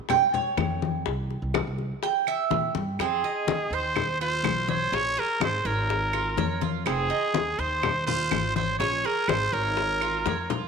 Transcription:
0.09 0.33 G5 loud
0.09 high bongo medium
0.09 high conga soft
0.09 low conga medium
0.09 claves medium
0.34 0.79 C#5 medium
0.34 high conga soft
0.34 low conga medium
0.57 1.03 F2 loud
0.57 high bongo medium
0.57 low bongo medium
0.57 high conga loud
0.57 claves medium
0.82 high bongo soft
0.82 high conga medium
1.06 1.41 C2 medium
1.06 high bongo medium
1.06 high conga soft
1.30 high bongo soft
1.30 high conga soft
1.42 1.65 C2 medium
1.54 high bongo medium
1.54 high conga loud
1.54 claves medium
1.67 1.90 C2 medium
1.78 high bongo soft
1.78 high conga soft
2.03 2.26 G5 loud
2.03 high bongo medium
2.03 high conga soft
2.27 2.72 E5 loud
2.27 high conga soft
2.27 claves medium
2.51 2.73 A#2 medium
2.51 high bongo medium
2.51 low bongo medium
2.51 high conga medium
2.75 2.97 G2 medium
2.75 high bongo soft
2.75 high conga medium
2.99 3.22 F2 medium
2.99 3.24 C4 medium
2.99 3.76 G#4 medium
2.99 high bongo medium
2.99 high conga soft
2.99 claves medium
3.24 3.71 D#4 medium
3.24 high conga soft
3.47 3.70 D#2 medium
3.47 high bongo medium
3.47 high conga loud
3.71 4.40 D#2 loud
3.71 4.19 C5 medium
3.71 4.21 C5 loud
3.71 high conga soft
3.96 high bongo medium
3.96 high conga soft
3.96 low conga medium
3.96 claves medium
4.20 4.68 F4 medium
4.20 4.66 C5 loud
4.20 high conga soft
4.43 4.90 B1 medium
4.43 high bongo medium
4.43 low bongo medium
4.43 high conga medium
4.43 claves medium
4.68 4.97 C5 medium
4.68 4.92 C#5 medium
4.68 high conga medium
4.92 5.15 A#1 loud
4.92 5.16 C#4 medium
4.92 5.21 C#5 loud
4.92 high bongo medium
4.92 high conga soft
5.17 5.64 G#4 medium
5.17 5.42 A#4 loud
5.17 high bongo soft
5.17 high conga soft
5.40 5.64 G#1 loud
5.40 5.68 C5 loud
5.40 high bongo medium
5.40 high conga loud
5.40 claves medium
5.65 6.34 G#1 loud
5.65 6.63 A#4 medium
5.65 6.12 C#5 medium
5.65 high bongo soft
5.90 high bongo medium
5.90 high conga soft
6.13 6.37 F4 medium
6.13 high bongo soft
6.13 high conga soft
6.13 claves medium
6.37 6.84 F2 medium
6.37 6.61 C#5 medium
6.37 high bongo medium
6.37 low bongo medium
6.37 high conga medium
6.61 6.85 F4 medium
6.61 high conga medium
6.86 7.09 F1 loud
6.86 7.09 C4 medium
6.86 7.61 G#4 medium
6.86 high bongo medium
6.86 high conga soft
6.86 claves medium
7.10 7.57 D#4 medium
7.10 high conga soft
7.34 7.57 D#2 medium
7.34 high bongo medium
7.34 high conga loud
7.59 8.28 D#2 loud
7.59 8.06 C5 medium
7.59 high conga soft
7.83 high bongo medium
7.83 high conga soft
7.83 low conga medium
7.83 claves medium
8.07 8.54 F4 medium
8.07 8.52 C5 loud
8.07 high conga soft
8.07 low conga medium
8.31 8.78 G#1 medium
8.31 high bongo medium
8.31 low bongo medium
8.31 high conga medium
8.31 claves medium
8.56 8.78 C5 medium
8.56 8.80 C#5 medium
8.56 high conga medium
8.79 9.03 A#1 loud
8.79 9.04 C#4 medium
8.79 9.07 C#5 loud
8.79 high bongo medium
8.79 high conga soft
9.04 9.51 G#4 medium
9.04 9.30 A#4 medium
9.04 high bongo soft
9.04 high conga soft
9.28 9.51 G#1 loud
9.28 9.55 C5 loud
9.28 high bongo medium
9.28 high conga loud
9.28 claves medium
9.52 10.22 G#1 loud
9.52 10.50 A#4 medium
9.52 10.00 C#5 medium
9.52 high bongo soft
9.77 high bongo medium
9.77 high conga soft
10.01 10.25 F4 medium
10.01 high bongo soft
10.01 high conga soft
10.01 claves medium
10.26 10.67 F2 medium
10.26 10.49 C#5 medium
10.26 high bongo medium
10.26 low bongo medium
10.26 high conga medium
10.50 10.67 F4 medium
10.50 low conga medium

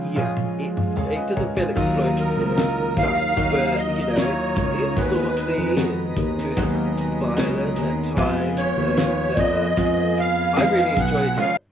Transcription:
0.00 1.73 C#2 medium
0.00 0.16 C#3 medium
0.00 1.73 C#3 medium
0.00 1.73 C#3 soft
0.00 0.16 F3 medium
0.00 1.73 F3 soft
0.00 0.16 G#3 medium
0.00 1.73 G#3 soft
0.00 0.16 C#4 medium
0.00 0.16 F4 medium
0.00 0.17 F4 medium
0.00 1.73 F4 soft
0.00 0.13 G#4 medium
0.00 0.18 G#4 medium
0.00 1.73 G#4 medium
0.16 0.95 F3 soft
0.16 0.92 G#3 medium
0.16 0.96 G#3 soft
0.16 0.92 C#4 medium
0.16 0.93 F4 medium
0.16 0.97 F4 medium
0.16 0.98 G#4 medium
0.16 high tom soft
0.37 high tom soft
0.77 mid tom soft
0.96 1.76 F3 soft
0.96 1.77 G#3 medium
0.96 1.78 F4 soft
0.96 1.78 G#4 soft
0.96 1.16 C#5 soft
0.96 1.16 F5 soft
0.96 mid tom medium
1.16 1.36 B4 soft
1.16 1.36 D#5 soft
1.36 1.56 A#4 soft
1.36 1.56 C#5 soft
1.36 floor tom medium
1.56 1.75 F4 soft
1.56 1.94 G#4 soft
1.56 floor tom medium
1.75 2.33 D#2 medium
1.75 3.42 D#3 medium
1.75 2.93 D#3 medium
1.75 2.52 F#3 medium
1.75 3.36 F#3 medium
1.75 3.36 A#3 medium
1.75 2.53 D#4 medium
1.75 3.38 D#4 medium
1.75 2.53 F4 medium
1.75 4.94 A#4 soft
1.75 4.94 F5 soft
1.75 8.13 A#5 soft
1.75 4.94 D#6 medium
1.75 kick medium
1.75 crash medium
1.80 3.38 F4 medium
2.17 2.94 A#4 medium
2.17 closed hi-hat medium
2.37 2.93 C#2 medium
2.56 3.32 F#3 medium
2.56 3.33 D#4 medium
2.56 3.33 F4 medium
2.56 snare medium
2.56 closed hi-hat medium
2.97 3.34 D#2 medium
2.97 3.80 F5 medium
2.97 kick medium
2.97 closed hi-hat medium
3.36 4.53 D#2 medium
3.36 4.59 F#3 soft
3.36 4.13 F#3 medium
3.36 4.57 A#3 medium
3.36 4.13 D#4 medium
3.36 4.57 D#4 medium
3.36 4.55 F4 medium
3.36 4.13 F#4 medium
3.36 kick medium
3.36 closed hi-hat medium
3.77 4.19 D#5 medium
3.77 closed hi-hat medium
4.16 4.93 F#3 medium
4.16 4.93 D#4 medium
4.16 4.24 E4 medium
4.16 5.00 C#5 medium
4.16 snare medium
4.16 closed hi-hat medium
4.24 4.96 F4 medium
4.56 4.94 C#2 medium
4.56 4.98 A#3 soft
4.56 4.97 D#4 soft
4.56 4.97 F4 soft
4.56 kick medium
4.56 closed hi-hat medium
4.96 5.53 D#2 medium
4.96 6.56 D#3 medium
4.96 6.13 D#3 soft
4.96 5.73 G#3 medium
4.96 5.73 B3 medium
4.96 6.57 B3 medium
4.96 6.57 D#4 medium
4.96 5.73 F#4 medium
4.96 11.57 G#4 medium
4.96 5.73 B4 medium
4.96 8.14 D#5 soft
4.96 11.33 B5 medium
4.96 kick loud
4.96 closed hi-hat medium
5.00 6.58 G#4 medium
5.37 closed hi-hat medium
5.58 6.13 F2 medium
5.77 6.53 G#3 medium
5.77 6.53 B3 medium
5.77 6.54 F#4 medium
5.77 snare medium
5.77 closed hi-hat medium
6.17 6.54 D#2 medium
6.17 kick medium
6.17 closed hi-hat medium
6.38 snare soft
6.56 7.33 D#2 medium
6.56 7.76 F#3 medium
6.56 7.33 G#3 medium
6.56 7.79 B3 medium
6.56 7.33 B3 medium
6.56 7.77 D#4 medium
6.56 7.33 F#4 medium
6.56 7.76 G#4 medium
6.56 kick medium
6.56 closed hi-hat medium
6.98 closed hi-hat medium
7.36 7.74 C#2 medium
7.36 8.13 G#3 medium
7.36 8.13 B3 medium
7.36 8.13 C#4 medium
7.36 snare medium
7.36 closed hi-hat medium
7.76 8.17 D#2 medium
7.76 8.16 B3 soft
7.76 8.18 D#4 medium
7.76 8.17 G#4 medium
7.76 closed hi-hat medium
8.16 8.73 F2 medium
8.16 9.76 F3 medium
8.16 8.93 G#3 loud
8.16 8.93 B3 medium
8.16 9.77 B3 medium
8.16 8.93 F4 loud
8.16 9.78 F4 medium
8.16 11.34 B4 soft
8.16 11.57 G#5 soft
8.16 kick medium
8.16 closed hi-hat medium
8.20 9.79 G#4 medium
8.57 9.40 C#5 medium
8.57 closed hi-hat medium
8.76 9.33 D#2 medium
8.97 9.73 G#3 medium
8.97 9.73 B3 medium
8.97 9.73 F4 medium
8.97 snare medium
8.97 closed hi-hat medium
9.37 9.74 F2 medium
9.37 10.20 D#5 medium
9.37 kick medium
9.37 closed hi-hat medium
9.77 10.93 F2 medium
9.77 11.02 F3 medium
9.77 10.53 G#3 medium
9.77 10.53 B3 medium
9.77 10.97 B3 medium
9.77 10.53 F4 medium
9.77 11.02 F4 medium
9.77 10.96 G#4 medium
9.77 kick medium
9.77 closed hi-hat medium
10.18 11.00 F5 medium
10.18 closed hi-hat medium
10.56 11.33 G#3 medium
10.56 11.33 B3 medium
10.56 11.33 D#4 medium
10.56 snare medium
10.56 closed hi-hat medium
10.96 11.34 B1 medium
10.96 11.38 B3 soft
10.96 11.37 G#4 soft
10.96 11.39 F#5 medium
10.96 kick medium
10.96 closed hi-hat medium
11.36 11.57 C#3 medium
11.36 11.57 F3 medium
11.36 11.57 G#3 medium
11.36 11.57 C#4 medium
11.36 11.57 F4 medium
11.36 11.57 C#5 medium
11.36 11.57 F5 medium
11.36 11.57 C#6 medium
11.40 11.57 G#4 medium

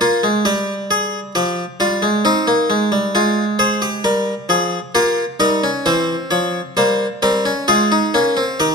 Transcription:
0.01 0.23 A#3 medium
0.01 0.29 F4 medium
0.23 0.45 G#3 medium
0.45 1.32 G3 medium
0.45 0.73 G4 medium
0.91 1.18 G#4 medium
1.35 1.63 F3 medium
1.35 1.63 G4 medium
1.80 2.02 G3 medium
1.80 2.08 F4 medium
2.02 2.24 G#3 medium
2.25 2.47 C4 medium
2.25 3.12 D#4 medium
2.47 2.69 A#3 medium
2.70 2.92 G#3 medium
2.92 3.14 G3 medium
3.15 4.02 G#3 medium
3.15 3.43 F4 medium
3.59 3.81 G#4 medium
3.59 3.87 C5 medium
3.82 4.92 G4 medium
4.04 4.33 G3 medium
4.04 4.32 A#4 medium
4.49 4.77 F3 medium
4.49 4.78 G#4 medium
4.95 5.23 A#3 medium
4.95 5.23 F4 medium
4.95 5.23 G4 medium
5.40 5.68 G3 medium
5.40 5.62 D#4 medium
5.40 5.68 A#4 medium
5.64 5.86 C#4 medium
5.86 6.14 E3 medium
5.86 6.74 C4 medium
5.86 6.14 C5 medium
6.31 6.60 F3 medium
6.31 6.59 C#5 medium
6.77 7.05 G3 medium
6.77 7.06 A#3 medium
6.77 7.05 C5 medium
7.22 7.51 G3 medium
7.22 7.45 C4 medium
7.22 7.51 A#4 medium
7.45 7.67 C#4 medium
7.68 7.96 G#3 medium
7.68 7.90 F4 medium
7.68 8.57 G#4 medium
7.92 8.13 D#4 medium
8.14 8.42 A#3 medium
8.14 8.36 C#4 medium
8.37 8.59 C4 medium
8.60 8.74 D#3 medium
8.60 8.74 G4 medium
8.60 8.74 A#4 medium

